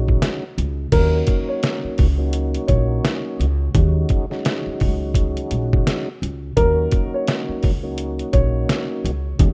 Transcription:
Already playing: A#1 D#2 F#3 G#3 C#4 D#4 F#4
0.08 kick
0.22 snare, closed hi-hat
0.58 C#2, closed hi-hat
0.91 D#2 F#3 A#3 C#4 D#4 F#4 A#4, kick, closed hi-hat, crash
1.27 kick, closed hi-hat
1.48 C#5
1.63 snare, closed hi-hat
1.84 muted upright bass stroke
1.98 C#2, kick, open hi-hat
2.17 F#3 A#3 C#4 D#4 F#4
2.33 closed hi-hat
2.54 closed hi-hat
2.68 A#1 C#5, kick, closed hi-hat
3.05 snare, closed hi-hat
3.40 C#2, closed hi-hat
3.73 D#2 F#3 G#3 C#4 D#4 F#4, kick, closed hi-hat
4.09 kick, closed hi-hat
4.30 D#2 F#3 G#3 C#4 D#4 F#4, snare
4.45 snare, closed hi-hat
4.67 muted upright bass stroke
4.80 C#2, kick, open hi-hat
5.14 kick, closed hi-hat
5.37 closed hi-hat
5.51 A#1, closed hi-hat
5.73 kick
5.87 snare, closed hi-hat
6.22 C#2, closed hi-hat
6.56 D#2 F#3 A#3 C#4 D#4 F#4 A#4, kick, closed hi-hat
6.92 kick, closed hi-hat
7.14 C#5
7.28 snare, closed hi-hat
7.49 muted upright bass stroke
7.63 C#2, kick, open hi-hat
7.82 F#3 A#3 C#4 D#4 F#4
7.98 closed hi-hat
8.19 closed hi-hat
8.33 A#1 C#5, kick, closed hi-hat
8.69 snare, closed hi-hat
9.04 C#2, closed hi-hat
9.38 D#2 F#3 G#3 C#4 D#4 F#4, kick, closed hi-hat

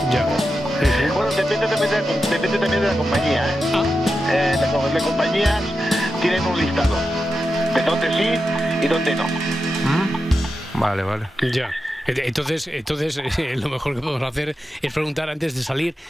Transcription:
Already playing: D3 A3 B3 D4 F#4 A4 B4 F#5
0.16 E5, floor tom
0.38 B2 F#3 A3 D4 F#4 B4 D5, snare, tambourine
0.64 C#5
0.84 B3 D4 F#4 B4, kick, floor tom, tambourine
0.88 A3
1.09 C#5
1.30 A3 D4 E4 F#4 D5, tambourine
1.35 B4
1.55 E5
1.76 D4 F#4 B4 D5, tambourine
1.81 A3
2.02 C#5
2.23 B2 F#3 A3 D4 F#4 B4, snare, tambourine
2.68 B3 D4 F#4 B4, floor tom
2.72 A3
2.92 floor tom
3.14 C#3 A3 B3 E4 F#4 G#4 C#5 E5, floor tom, tambourine
3.38 C#5
3.60 G#4 C#5 E5, tambourine
3.64 E4
3.84 F#5, floor tom
4.06 A3 B3 E4 G#4 C#5 G#5, snare, tambourine
4.31 F#5
4.52 C#4 G#4 C#5 E5, floor tom, tambourine
4.57 E4
4.98 E3 A3 E4 F#4 A4, tambourine
5.02 B4
5.44 E4 F#4 B4, kick, tambourine
5.49 A3
5.90 B2 E3 A3 E4 F#4 B4, snare, tambourine
6.36 C#4 E4 F#4 B4, floor tom
6.41 A3
6.61 floor tom
6.80 E3
6.84 E3 G#3 B3 E4 G#4 E5, kick, crash
6.91 G#4 B4
6.97 E5
7.31 crash
7.43 ride
7.54 crash
7.66 ride
7.78 crash
7.89 ride
8.01 crash
8.12 ride
8.24 crash
8.35 ride
8.47 crash
8.58 ride
8.71 crash
8.82 ride
8.93 crash
9.05 ride
9.17 crash
9.28 ride
9.40 crash
9.51 ride
9.63 crash
9.74 ride
9.86 crash
10.31 kick, crash

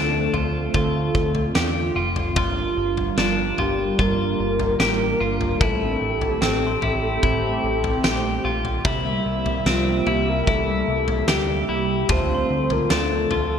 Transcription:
Already playing: D2 D3 A3 C4 D4 F4 A4
0.33 D2 F4, floor tom
0.74 D2 F4 A4, kick, floor tom
1.15 D2, kick
1.35 floor tom
1.55 E2 G4, snare
1.96 F1 F4
2.16 floor tom
2.36 G1 G3 D4 F4 A#4 F6, kick, floor tom
2.77 G1
2.97 floor tom
3.18 G1 D4 F4, snare
3.58 G1 F4 G4, floor tom
3.99 G1 F4 A#4, kick, floor tom
4.39 G1
4.60 floor tom
4.80 A1 G4, snare
5.20 G1 F4
5.41 floor tom
5.61 A1 A3 C4 E4 G4 A4 A5, kick, floor tom
6.01 A1
6.21 floor tom
6.41 A1 C4 G5, snare
6.67 C6
6.82 A1 E4, floor tom
7.23 A1 E4 A4, kick, floor tom
7.64 A1
7.84 floor tom
8.04 A#1 G4, snare
8.44 A#1 F4
8.65 floor tom
8.85 C2 C3 G3 A#3 E4 E5, kick, floor tom
9.25 C2
9.46 floor tom
9.66 C2 C4 F4, snare
10.07 C2 E4 G4, floor tom
10.30 A#4
10.47 C2 E4 A4, kick, floor tom
10.88 C2
11.08 floor tom
11.28 D2 G4, snare
11.69 C2 E4
12.09 D2 D3 A3 C4 F4 C5 A5, kick, floor tom
12.35 C6
12.50 D2
12.70 A#4, floor tom
12.90 D2 D4 A4, snare
13.31 D2 F4, floor tom

